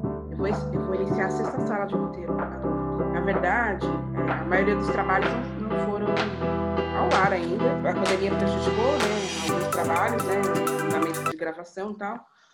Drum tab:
HH |----------------|----------------|----------------|----------------|
SH |----------------|----------------|----------------|----------------|
CP |----x-------x---|----x-------x---|----x-------x---|----x-------x---|

HH |----------------|xxoxxxoxxxoxxxox|
SH |----------------|xxxxxxxxxxxxxxxx|
CP |----x-------x---|----------------|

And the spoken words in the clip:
Eu vou, eu vou iniciar a sexta sala de roteiro agora. Na verdade, é, a maioria dos trabalhos não, não foram ao ar ainda. A pandemia prejudicou, né, alguns trabalhos, né, no andamento de gravação e tal.